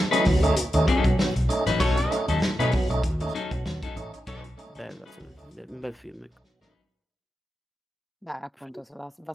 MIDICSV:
0, 0, Header, 1, 8, 480
1, 0, Start_track
1, 0, Tempo, 618557
1, 1398, Time_signature, 4, 2, 24, 8
1, 7152, End_track
2, 0, Start_track
2, 0, Title_t, "Horn section"
2, 0, Program_c, 0, 61
2, 1395, Note_on_c, 0, 66, 107
2, 1398, Note_on_c, 0, 69, 103
2, 1398, Note_on_c, 0, 73, 114
2, 1715, Note_off_c, 0, 66, 0
2, 1717, Note_off_c, 0, 69, 0
2, 1717, Note_off_c, 0, 73, 0
2, 3316, Note_on_c, 0, 66, 95
2, 3318, Note_on_c, 0, 73, 107
2, 3319, Note_on_c, 0, 69, 108
2, 3432, Note_off_c, 0, 66, 0
2, 3433, Note_off_c, 0, 69, 0
2, 3433, Note_off_c, 0, 73, 0
2, 7152, End_track
3, 0, Start_track
3, 0, Title_t, "Clean electric guitar"
3, 0, Program_c, 1, 27
3, 87, Note_on_c, 1, 71, 78
3, 93, Note_on_c, 1, 63, 73
3, 96, Note_on_c, 1, 61, 71
3, 102, Note_on_c, 1, 54, 67
3, 190, Note_off_c, 1, 54, 0
3, 193, Note_off_c, 1, 61, 0
3, 195, Note_off_c, 1, 63, 0
3, 200, Note_off_c, 1, 71, 0
3, 679, Note_on_c, 1, 54, 89
3, 685, Note_on_c, 1, 61, 104
3, 687, Note_on_c, 1, 63, 95
3, 692, Note_on_c, 1, 69, 96
3, 811, Note_off_c, 1, 69, 0
3, 816, Note_off_c, 1, 63, 0
3, 819, Note_off_c, 1, 61, 0
3, 844, Note_off_c, 1, 54, 0
3, 1293, Note_on_c, 1, 71, 81
3, 1299, Note_on_c, 1, 63, 74
3, 1304, Note_on_c, 1, 61, 71
3, 1307, Note_on_c, 1, 54, 74
3, 1384, Note_off_c, 1, 54, 0
3, 1387, Note_off_c, 1, 61, 0
3, 1393, Note_off_c, 1, 63, 0
3, 1393, Note_on_c, 1, 54, 86
3, 1396, Note_on_c, 1, 61, 79
3, 1401, Note_off_c, 1, 71, 0
3, 1403, Note_on_c, 1, 63, 91
3, 1404, Note_on_c, 1, 69, 99
3, 1525, Note_off_c, 1, 69, 0
3, 1530, Note_off_c, 1, 63, 0
3, 1533, Note_off_c, 1, 54, 0
3, 1535, Note_off_c, 1, 61, 0
3, 1775, Note_on_c, 1, 69, 69
3, 1777, Note_on_c, 1, 63, 61
3, 1781, Note_on_c, 1, 61, 57
3, 1787, Note_on_c, 1, 54, 55
3, 1859, Note_off_c, 1, 69, 0
3, 1860, Note_off_c, 1, 63, 0
3, 1862, Note_off_c, 1, 61, 0
3, 1865, Note_off_c, 1, 54, 0
3, 2012, Note_on_c, 1, 71, 91
3, 2021, Note_on_c, 1, 63, 73
3, 2025, Note_on_c, 1, 61, 82
3, 2029, Note_on_c, 1, 54, 67
3, 2111, Note_off_c, 1, 54, 0
3, 2117, Note_off_c, 1, 61, 0
3, 2117, Note_off_c, 1, 63, 0
3, 2122, Note_off_c, 1, 71, 0
3, 2596, Note_on_c, 1, 54, 81
3, 2599, Note_on_c, 1, 61, 99
3, 2602, Note_on_c, 1, 63, 93
3, 2608, Note_on_c, 1, 69, 92
3, 2723, Note_off_c, 1, 69, 0
3, 2726, Note_off_c, 1, 63, 0
3, 2730, Note_off_c, 1, 61, 0
3, 2735, Note_off_c, 1, 54, 0
3, 2973, Note_on_c, 1, 69, 69
3, 2980, Note_on_c, 1, 63, 78
3, 2985, Note_on_c, 1, 61, 67
3, 2990, Note_on_c, 1, 54, 61
3, 3068, Note_off_c, 1, 54, 0
3, 3071, Note_off_c, 1, 63, 0
3, 3072, Note_off_c, 1, 61, 0
3, 3076, Note_off_c, 1, 69, 0
3, 3313, Note_on_c, 1, 54, 72
3, 3315, Note_on_c, 1, 61, 67
3, 3320, Note_on_c, 1, 63, 85
3, 3326, Note_on_c, 1, 69, 85
3, 3440, Note_off_c, 1, 69, 0
3, 3445, Note_off_c, 1, 63, 0
3, 3450, Note_off_c, 1, 61, 0
3, 3453, Note_off_c, 1, 54, 0
3, 3688, Note_on_c, 1, 69, 58
3, 3695, Note_on_c, 1, 63, 60
3, 3696, Note_on_c, 1, 61, 53
3, 3703, Note_on_c, 1, 54, 50
3, 3776, Note_off_c, 1, 69, 0
3, 3779, Note_off_c, 1, 63, 0
3, 3780, Note_off_c, 1, 61, 0
3, 3783, Note_off_c, 1, 54, 0
3, 3923, Note_on_c, 1, 71, 73
3, 3927, Note_on_c, 1, 63, 77
3, 3934, Note_on_c, 1, 61, 75
3, 3935, Note_on_c, 1, 54, 67
3, 4022, Note_off_c, 1, 54, 0
3, 4029, Note_off_c, 1, 61, 0
3, 4031, Note_off_c, 1, 63, 0
3, 4038, Note_off_c, 1, 71, 0
3, 4511, Note_on_c, 1, 54, 80
3, 4518, Note_on_c, 1, 61, 86
3, 4521, Note_on_c, 1, 63, 88
3, 4525, Note_on_c, 1, 69, 92
3, 4643, Note_off_c, 1, 69, 0
3, 4648, Note_off_c, 1, 63, 0
3, 4653, Note_off_c, 1, 54, 0
3, 4653, Note_off_c, 1, 61, 0
3, 5132, Note_on_c, 1, 71, 73
3, 5137, Note_on_c, 1, 63, 69
3, 5143, Note_on_c, 1, 61, 57
3, 5149, Note_on_c, 1, 54, 50
3, 5278, Note_off_c, 1, 71, 0
3, 5281, Note_off_c, 1, 63, 0
3, 5284, Note_off_c, 1, 61, 0
3, 5287, Note_off_c, 1, 54, 0
3, 7152, End_track
4, 0, Start_track
4, 0, Title_t, "Tonewheel organ"
4, 0, Program_c, 2, 16
4, 91, Note_on_c, 2, 57, 82
4, 93, Note_on_c, 2, 61, 78
4, 95, Note_on_c, 2, 63, 97
4, 187, Note_off_c, 2, 57, 0
4, 188, Note_off_c, 2, 61, 0
4, 189, Note_off_c, 2, 63, 0
4, 200, Note_on_c, 2, 54, 64
4, 201, Note_on_c, 2, 47, 62
4, 320, Note_off_c, 2, 47, 0
4, 320, Note_off_c, 2, 54, 0
4, 333, Note_on_c, 2, 57, 88
4, 334, Note_on_c, 2, 61, 69
4, 338, Note_on_c, 2, 63, 90
4, 427, Note_off_c, 2, 57, 0
4, 428, Note_off_c, 2, 61, 0
4, 430, Note_off_c, 2, 63, 0
4, 573, Note_on_c, 2, 57, 73
4, 575, Note_on_c, 2, 61, 65
4, 577, Note_on_c, 2, 63, 81
4, 667, Note_off_c, 2, 57, 0
4, 668, Note_off_c, 2, 61, 0
4, 670, Note_off_c, 2, 63, 0
4, 815, Note_on_c, 2, 54, 62
4, 816, Note_on_c, 2, 47, 64
4, 908, Note_off_c, 2, 54, 0
4, 909, Note_off_c, 2, 47, 0
4, 921, Note_on_c, 2, 47, 56
4, 921, Note_on_c, 2, 54, 60
4, 1040, Note_off_c, 2, 47, 0
4, 1040, Note_off_c, 2, 54, 0
4, 1156, Note_on_c, 2, 57, 85
4, 1157, Note_on_c, 2, 61, 75
4, 1159, Note_on_c, 2, 63, 92
4, 1277, Note_off_c, 2, 57, 0
4, 1278, Note_off_c, 2, 61, 0
4, 1279, Note_off_c, 2, 63, 0
4, 1293, Note_on_c, 2, 63, 43
4, 1294, Note_on_c, 2, 61, 39
4, 1335, Note_off_c, 2, 63, 0
4, 1336, Note_off_c, 2, 61, 0
4, 1397, Note_on_c, 2, 54, 60
4, 1398, Note_on_c, 2, 47, 62
4, 1518, Note_off_c, 2, 47, 0
4, 1518, Note_off_c, 2, 54, 0
4, 1634, Note_on_c, 2, 57, 93
4, 1637, Note_on_c, 2, 61, 77
4, 1640, Note_on_c, 2, 63, 81
4, 1756, Note_off_c, 2, 57, 0
4, 1758, Note_off_c, 2, 61, 0
4, 1759, Note_off_c, 2, 63, 0
4, 1774, Note_on_c, 2, 61, 38
4, 1774, Note_on_c, 2, 63, 43
4, 1816, Note_off_c, 2, 61, 0
4, 1816, Note_off_c, 2, 63, 0
4, 2010, Note_on_c, 2, 57, 84
4, 2013, Note_on_c, 2, 61, 74
4, 2015, Note_on_c, 2, 63, 90
4, 2106, Note_off_c, 2, 57, 0
4, 2107, Note_off_c, 2, 61, 0
4, 2108, Note_off_c, 2, 63, 0
4, 2119, Note_on_c, 2, 47, 70
4, 2120, Note_on_c, 2, 54, 64
4, 2239, Note_off_c, 2, 47, 0
4, 2239, Note_off_c, 2, 54, 0
4, 2247, Note_on_c, 2, 57, 82
4, 2250, Note_on_c, 2, 61, 70
4, 2252, Note_on_c, 2, 63, 85
4, 2344, Note_off_c, 2, 57, 0
4, 2346, Note_off_c, 2, 61, 0
4, 2347, Note_off_c, 2, 63, 0
4, 2490, Note_on_c, 2, 57, 74
4, 2492, Note_on_c, 2, 61, 65
4, 2494, Note_on_c, 2, 63, 85
4, 2586, Note_off_c, 2, 57, 0
4, 2587, Note_off_c, 2, 61, 0
4, 2588, Note_off_c, 2, 63, 0
4, 2731, Note_on_c, 2, 54, 61
4, 2732, Note_on_c, 2, 47, 62
4, 2826, Note_off_c, 2, 54, 0
4, 2827, Note_off_c, 2, 47, 0
4, 2837, Note_on_c, 2, 47, 54
4, 2837, Note_on_c, 2, 54, 52
4, 2958, Note_off_c, 2, 47, 0
4, 2958, Note_off_c, 2, 54, 0
4, 3074, Note_on_c, 2, 57, 77
4, 3075, Note_on_c, 2, 61, 68
4, 3078, Note_on_c, 2, 63, 83
4, 3197, Note_off_c, 2, 57, 0
4, 3197, Note_off_c, 2, 61, 0
4, 3198, Note_off_c, 2, 63, 0
4, 3211, Note_on_c, 2, 61, 42
4, 3211, Note_on_c, 2, 63, 48
4, 3254, Note_off_c, 2, 61, 0
4, 3255, Note_off_c, 2, 63, 0
4, 3315, Note_on_c, 2, 47, 56
4, 3317, Note_on_c, 2, 54, 50
4, 3437, Note_off_c, 2, 47, 0
4, 3438, Note_off_c, 2, 54, 0
4, 3550, Note_on_c, 2, 57, 86
4, 3552, Note_on_c, 2, 61, 80
4, 3554, Note_on_c, 2, 63, 90
4, 3674, Note_off_c, 2, 57, 0
4, 3675, Note_off_c, 2, 61, 0
4, 3676, Note_off_c, 2, 63, 0
4, 3688, Note_on_c, 2, 63, 38
4, 3689, Note_on_c, 2, 61, 38
4, 3733, Note_off_c, 2, 61, 0
4, 3733, Note_off_c, 2, 63, 0
4, 3926, Note_on_c, 2, 57, 80
4, 3929, Note_on_c, 2, 61, 80
4, 3932, Note_on_c, 2, 63, 84
4, 4024, Note_off_c, 2, 57, 0
4, 4025, Note_off_c, 2, 61, 0
4, 4027, Note_off_c, 2, 63, 0
4, 4036, Note_on_c, 2, 47, 61
4, 4036, Note_on_c, 2, 54, 62
4, 4157, Note_off_c, 2, 47, 0
4, 4158, Note_off_c, 2, 54, 0
4, 4167, Note_on_c, 2, 57, 82
4, 4170, Note_on_c, 2, 61, 69
4, 4173, Note_on_c, 2, 63, 86
4, 4265, Note_off_c, 2, 57, 0
4, 4266, Note_off_c, 2, 61, 0
4, 4268, Note_off_c, 2, 63, 0
4, 4408, Note_on_c, 2, 57, 73
4, 4411, Note_on_c, 2, 61, 67
4, 4414, Note_on_c, 2, 63, 73
4, 4505, Note_off_c, 2, 57, 0
4, 4507, Note_off_c, 2, 61, 0
4, 4508, Note_off_c, 2, 63, 0
4, 4652, Note_on_c, 2, 47, 63
4, 4652, Note_on_c, 2, 54, 60
4, 4747, Note_off_c, 2, 47, 0
4, 4747, Note_off_c, 2, 54, 0
4, 4891, Note_on_c, 2, 57, 71
4, 4893, Note_on_c, 2, 61, 62
4, 4895, Note_on_c, 2, 63, 83
4, 4987, Note_off_c, 2, 57, 0
4, 4988, Note_off_c, 2, 61, 0
4, 4989, Note_off_c, 2, 63, 0
4, 4998, Note_on_c, 2, 47, 61
4, 4998, Note_on_c, 2, 54, 59
4, 5119, Note_off_c, 2, 47, 0
4, 5119, Note_off_c, 2, 54, 0
4, 5131, Note_on_c, 2, 57, 77
4, 5133, Note_on_c, 2, 61, 72
4, 5136, Note_on_c, 2, 63, 79
4, 5227, Note_off_c, 2, 57, 0
4, 5228, Note_off_c, 2, 61, 0
4, 5229, Note_off_c, 2, 63, 0
4, 7152, End_track
5, 0, Start_track
5, 0, Title_t, "Fingered electric bass"
5, 0, Program_c, 3, 33
5, 206, Note_on_c, 3, 38, 91
5, 401, Note_off_c, 3, 38, 0
5, 573, Note_on_c, 3, 39, 86
5, 660, Note_off_c, 3, 39, 0
5, 810, Note_on_c, 3, 35, 88
5, 898, Note_off_c, 3, 35, 0
5, 1054, Note_on_c, 3, 35, 83
5, 1140, Note_off_c, 3, 35, 0
5, 1290, Note_on_c, 3, 33, 97
5, 1399, Note_off_c, 3, 33, 0
5, 1399, Note_on_c, 3, 35, 107
5, 1596, Note_off_c, 3, 35, 0
5, 1772, Note_on_c, 3, 39, 94
5, 1859, Note_off_c, 3, 39, 0
5, 2010, Note_on_c, 3, 47, 88
5, 2098, Note_off_c, 3, 47, 0
5, 2245, Note_on_c, 3, 35, 94
5, 2335, Note_off_c, 3, 35, 0
5, 2354, Note_on_c, 3, 39, 82
5, 2553, Note_off_c, 3, 39, 0
5, 2725, Note_on_c, 3, 35, 84
5, 2816, Note_off_c, 3, 35, 0
5, 2831, Note_on_c, 3, 39, 84
5, 2945, Note_off_c, 3, 39, 0
5, 3073, Note_on_c, 3, 33, 87
5, 3186, Note_off_c, 3, 33, 0
5, 3315, Note_on_c, 3, 35, 112
5, 3514, Note_off_c, 3, 35, 0
5, 4041, Note_on_c, 3, 38, 87
5, 4238, Note_off_c, 3, 38, 0
5, 4407, Note_on_c, 3, 39, 76
5, 4497, Note_off_c, 3, 39, 0
5, 4647, Note_on_c, 3, 35, 77
5, 4737, Note_off_c, 3, 35, 0
5, 4888, Note_on_c, 3, 35, 80
5, 4977, Note_off_c, 3, 35, 0
5, 5127, Note_on_c, 3, 33, 89
5, 5217, Note_off_c, 3, 33, 0
5, 7152, End_track
6, 0, Start_track
6, 0, Title_t, "Muted clean electric guitar strokes"
6, 199, Note_on_c, 9, 29, 42
6, 277, Note_off_c, 9, 29, 0
6, 335, Note_on_c, 9, 29, 46
6, 413, Note_off_c, 9, 29, 0
6, 575, Note_on_c, 9, 29, 43
6, 652, Note_off_c, 9, 29, 0
6, 820, Note_on_c, 9, 29, 38
6, 898, Note_off_c, 9, 29, 0
6, 921, Note_on_c, 9, 29, 46
6, 998, Note_off_c, 9, 29, 0
6, 1054, Note_on_c, 9, 29, 38
6, 1131, Note_off_c, 9, 29, 0
6, 1534, Note_on_c, 9, 29, 36
6, 1612, Note_off_c, 9, 29, 0
6, 1637, Note_on_c, 9, 29, 37
6, 1714, Note_off_c, 9, 29, 0
6, 1882, Note_on_c, 9, 29, 43
6, 1959, Note_off_c, 9, 29, 0
6, 2120, Note_on_c, 9, 29, 45
6, 2198, Note_off_c, 9, 29, 0
6, 2254, Note_on_c, 9, 29, 44
6, 2331, Note_off_c, 9, 29, 0
6, 2493, Note_on_c, 9, 29, 52
6, 2571, Note_off_c, 9, 29, 0
6, 2732, Note_on_c, 9, 29, 43
6, 2810, Note_off_c, 9, 29, 0
6, 2839, Note_on_c, 9, 29, 41
6, 2917, Note_off_c, 9, 29, 0
6, 3077, Note_on_c, 9, 29, 41
6, 3155, Note_off_c, 9, 29, 0
6, 3210, Note_on_c, 9, 29, 38
6, 3288, Note_off_c, 9, 29, 0
6, 3449, Note_on_c, 9, 29, 42
6, 3527, Note_off_c, 9, 29, 0
6, 3555, Note_on_c, 9, 29, 39
6, 3632, Note_off_c, 9, 29, 0
6, 3795, Note_on_c, 9, 29, 42
6, 3873, Note_off_c, 9, 29, 0
6, 4032, Note_on_c, 9, 29, 41
6, 4109, Note_off_c, 9, 29, 0
6, 4166, Note_on_c, 9, 29, 37
6, 4243, Note_off_c, 9, 29, 0
6, 4413, Note_on_c, 9, 29, 37
6, 4491, Note_off_c, 9, 29, 0
6, 4652, Note_on_c, 9, 29, 41
6, 4730, Note_off_c, 9, 29, 0
6, 4759, Note_on_c, 9, 29, 43
6, 4837, Note_off_c, 9, 29, 0
6, 4893, Note_on_c, 9, 29, 41
6, 4971, Note_off_c, 9, 29, 0
6, 7152, End_track
7, 0, Start_track
7, 0, Title_t, "Muted fingered electric bass strokes"
7, 438, Note_on_c, 9, 29, 42
7, 515, Note_off_c, 9, 29, 0
7, 1880, Note_on_c, 9, 29, 48
7, 1957, Note_off_c, 9, 29, 0
7, 3689, Note_on_c, 9, 29, 46
7, 3767, Note_off_c, 9, 29, 0
7, 4276, Note_on_c, 9, 29, 39
7, 4354, Note_off_c, 9, 29, 0
7, 7152, End_track
8, 0, Start_track
8, 0, Title_t, "Drums"
8, 101, Note_on_c, 9, 42, 55
8, 178, Note_off_c, 9, 42, 0
8, 194, Note_on_c, 9, 46, 74
8, 198, Note_on_c, 9, 38, 36
8, 207, Note_on_c, 9, 36, 87
8, 271, Note_off_c, 9, 46, 0
8, 276, Note_off_c, 9, 38, 0
8, 284, Note_off_c, 9, 36, 0
8, 340, Note_on_c, 9, 42, 49
8, 417, Note_off_c, 9, 42, 0
8, 438, Note_on_c, 9, 42, 94
8, 515, Note_off_c, 9, 42, 0
8, 567, Note_on_c, 9, 42, 47
8, 644, Note_off_c, 9, 42, 0
8, 682, Note_on_c, 9, 36, 89
8, 682, Note_on_c, 9, 42, 74
8, 760, Note_off_c, 9, 36, 0
8, 760, Note_off_c, 9, 42, 0
8, 810, Note_on_c, 9, 36, 98
8, 815, Note_on_c, 9, 42, 56
8, 888, Note_off_c, 9, 36, 0
8, 893, Note_off_c, 9, 42, 0
8, 925, Note_on_c, 9, 38, 122
8, 1003, Note_off_c, 9, 38, 0
8, 1055, Note_on_c, 9, 42, 54
8, 1132, Note_off_c, 9, 42, 0
8, 1164, Note_on_c, 9, 42, 62
8, 1242, Note_off_c, 9, 42, 0
8, 1287, Note_on_c, 9, 38, 35
8, 1293, Note_on_c, 9, 42, 55
8, 1365, Note_off_c, 9, 38, 0
8, 1370, Note_off_c, 9, 42, 0
8, 1396, Note_on_c, 9, 42, 98
8, 1399, Note_on_c, 9, 36, 97
8, 1474, Note_off_c, 9, 42, 0
8, 1476, Note_off_c, 9, 36, 0
8, 1530, Note_on_c, 9, 42, 57
8, 1608, Note_off_c, 9, 42, 0
8, 1644, Note_on_c, 9, 42, 78
8, 1721, Note_off_c, 9, 42, 0
8, 1771, Note_on_c, 9, 42, 46
8, 1848, Note_off_c, 9, 42, 0
8, 1880, Note_on_c, 9, 38, 108
8, 1957, Note_off_c, 9, 38, 0
8, 2018, Note_on_c, 9, 42, 58
8, 2095, Note_off_c, 9, 42, 0
8, 2108, Note_on_c, 9, 46, 71
8, 2122, Note_on_c, 9, 36, 81
8, 2185, Note_off_c, 9, 46, 0
8, 2200, Note_off_c, 9, 36, 0
8, 2256, Note_on_c, 9, 42, 50
8, 2334, Note_off_c, 9, 42, 0
8, 2354, Note_on_c, 9, 42, 103
8, 2355, Note_on_c, 9, 36, 85
8, 2432, Note_off_c, 9, 42, 0
8, 2433, Note_off_c, 9, 36, 0
8, 2484, Note_on_c, 9, 42, 47
8, 2562, Note_off_c, 9, 42, 0
8, 2602, Note_on_c, 9, 42, 81
8, 2680, Note_off_c, 9, 42, 0
8, 2726, Note_on_c, 9, 36, 94
8, 2731, Note_on_c, 9, 42, 59
8, 2804, Note_off_c, 9, 36, 0
8, 2808, Note_off_c, 9, 42, 0
8, 2838, Note_on_c, 9, 38, 127
8, 2915, Note_off_c, 9, 38, 0
8, 2968, Note_on_c, 9, 42, 57
8, 2969, Note_on_c, 9, 36, 97
8, 3045, Note_off_c, 9, 42, 0
8, 3046, Note_off_c, 9, 36, 0
8, 3077, Note_on_c, 9, 42, 61
8, 3154, Note_off_c, 9, 42, 0
8, 3209, Note_on_c, 9, 42, 52
8, 3287, Note_off_c, 9, 42, 0
8, 3312, Note_on_c, 9, 42, 103
8, 3315, Note_on_c, 9, 36, 107
8, 3390, Note_off_c, 9, 42, 0
8, 3393, Note_off_c, 9, 36, 0
8, 3446, Note_on_c, 9, 42, 60
8, 3523, Note_off_c, 9, 42, 0
8, 3558, Note_on_c, 9, 42, 76
8, 3636, Note_off_c, 9, 42, 0
8, 3685, Note_on_c, 9, 42, 47
8, 3763, Note_off_c, 9, 42, 0
8, 3798, Note_on_c, 9, 38, 104
8, 3875, Note_off_c, 9, 38, 0
8, 3937, Note_on_c, 9, 42, 57
8, 4014, Note_off_c, 9, 42, 0
8, 4031, Note_on_c, 9, 46, 77
8, 4042, Note_on_c, 9, 36, 76
8, 4109, Note_off_c, 9, 46, 0
8, 4120, Note_off_c, 9, 36, 0
8, 4180, Note_on_c, 9, 42, 49
8, 4257, Note_off_c, 9, 42, 0
8, 4274, Note_on_c, 9, 42, 101
8, 4352, Note_off_c, 9, 42, 0
8, 4408, Note_on_c, 9, 42, 49
8, 4486, Note_off_c, 9, 42, 0
8, 4518, Note_on_c, 9, 36, 79
8, 4519, Note_on_c, 9, 42, 79
8, 4596, Note_off_c, 9, 36, 0
8, 4596, Note_off_c, 9, 42, 0
8, 4646, Note_on_c, 9, 36, 95
8, 4651, Note_on_c, 9, 42, 52
8, 4724, Note_off_c, 9, 36, 0
8, 4729, Note_off_c, 9, 42, 0
8, 4758, Note_on_c, 9, 38, 58
8, 4835, Note_off_c, 9, 38, 0
8, 4894, Note_on_c, 9, 38, 64
8, 4971, Note_off_c, 9, 38, 0
8, 4999, Note_on_c, 9, 38, 79
8, 5076, Note_off_c, 9, 38, 0
8, 5134, Note_on_c, 9, 38, 80
8, 5211, Note_off_c, 9, 38, 0
8, 7152, End_track
0, 0, End_of_file